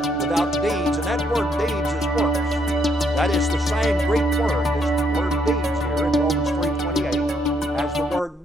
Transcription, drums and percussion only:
0.04 low woodblock, shaker
0.20 shaker
0.36 shaker
0.53 shaker
0.70 low woodblock, shaker
0.86 shaker
1.02 shaker
1.19 low woodblock, shaker
1.35 shaker
1.52 shaker
1.68 shaker
1.85 low woodblock, shaker
2.01 shaker
2.18 shaker
2.34 low woodblock, shaker
2.51 shaker
2.67 shaker
2.84 shaker
3.00 low woodblock, shaker
3.17 shaker
3.33 shaker
3.50 low woodblock, shaker
3.66 shaker
3.83 shaker
3.99 shaker
4.16 low woodblock, shaker
4.32 shaker
4.49 shaker
4.65 low woodblock, shaker
4.81 shaker
4.98 shaker
5.15 shaker
5.31 low woodblock, shaker
5.47 shaker
5.64 shaker
5.81 low woodblock, shaker
5.97 shaker
6.14 shaker
6.30 shaker
6.47 low woodblock, shaker
6.63 shaker
6.79 shaker
6.96 low woodblock, shaker
7.12 shaker
7.29 shaker
7.45 shaker
7.62 low woodblock, shaker
7.78 shaker
7.95 shaker
8.11 low woodblock, shaker

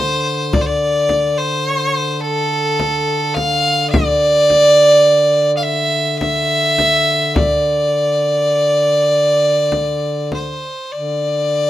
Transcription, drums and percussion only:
0.53 frame drum
1.09 frame drum
2.80 frame drum
3.37 frame drum
3.94 frame drum
4.50 frame drum
6.21 frame drum
6.78 frame drum
7.36 frame drum
9.72 frame drum
10.32 frame drum

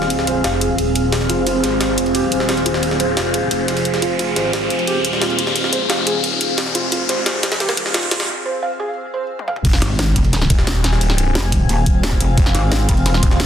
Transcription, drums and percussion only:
0.02 snare
0.10 closed hi-hat, ride
0.19 snare
0.27 closed hi-hat, ride
0.44 snare, closed hi-hat, ride
0.61 closed hi-hat, ride
0.78 closed hi-hat, ride
0.95 closed hi-hat, ride
1.12 snare, closed hi-hat, open hi-hat
1.21 snare
1.29 closed hi-hat, ride
1.47 closed hi-hat, ride
1.64 snare, closed hi-hat, ride
1.81 snare, closed hi-hat, ride
1.98 closed hi-hat, ride
2.06 ride
2.15 closed hi-hat, ride
2.32 closed hi-hat, ride
2.40 snare
2.49 snare, closed hi-hat, ride
2.57 ride
2.66 closed hi-hat, ride
2.74 snare
2.83 closed hi-hat, ride
2.91 snare
3.00 closed hi-hat, ride
3.17 snare, closed hi-hat, ride
3.34 closed hi-hat, ride
3.51 closed hi-hat, ride
3.68 snare, closed hi-hat, ride
3.77 ride
3.85 closed hi-hat
3.94 snare, ride
4.02 closed hi-hat, ride
4.19 closed hi-hat, ride
4.36 snare, closed hi-hat, ride
4.53 snare, closed hi-hat, ride
4.70 closed hi-hat, ride
4.79 ride
4.87 closed hi-hat, ride
5.05 closed hi-hat, ride
5.13 snare
5.22 snare, closed hi-hat, ride
5.30 ride
5.39 closed hi-hat, ride
5.47 snare
5.56 closed hi-hat, ride
5.64 snare
5.73 closed hi-hat, ride
5.90 snare, closed hi-hat, ride
6.07 closed hi-hat, ride
6.24 closed hi-hat, ride
6.41 closed hi-hat, ride
6.58 snare, closed hi-hat, open hi-hat
6.66 snare
6.75 closed hi-hat, ride
6.92 closed hi-hat, ride
7.09 snare, closed hi-hat, ride
7.26 snare, closed hi-hat, ride
7.43 snare, closed hi-hat, ride
7.52 snare, ride
7.60 snare, closed hi-hat, ride
7.69 snare, ride
7.77 closed hi-hat, ride
7.86 snare
7.94 snare, closed hi-hat, ride
8.03 ride
8.11 snare, closed hi-hat, ride
8.20 snare, ride
9.39 high tom
9.48 mid tom
9.56 mid tom
9.65 kick, closed hi-hat, crash, ride
9.73 snare
9.82 snare, closed hi-hat, ride
9.99 snare, closed hi-hat, ride
10.16 kick, closed hi-hat, ride
10.25 ride
10.33 snare, closed hi-hat, ride
10.42 snare
10.50 kick, closed hi-hat, ride
10.59 snare
10.67 snare, closed hi-hat, ride
10.76 ride
10.84 snare, closed hi-hat, ride
10.93 snare
11.01 closed hi-hat, ride
11.10 snare
11.18 closed hi-hat, ride
11.35 snare, closed hi-hat, ride
11.52 kick, closed hi-hat, ride
11.69 closed hi-hat, ride
11.86 kick, closed hi-hat
12.03 snare, closed hi-hat, ride
12.12 kick, snare
12.20 closed hi-hat, ride
12.38 kick, closed hi-hat, ride
12.46 snare
12.55 snare, closed hi-hat, ride
12.72 snare, closed hi-hat, ride
12.89 kick, closed hi-hat, ride
12.97 ride
13.06 snare, closed hi-hat, ride
13.14 snare
13.23 kick, closed hi-hat, ride
13.31 snare
13.40 snare, closed hi-hat, ride

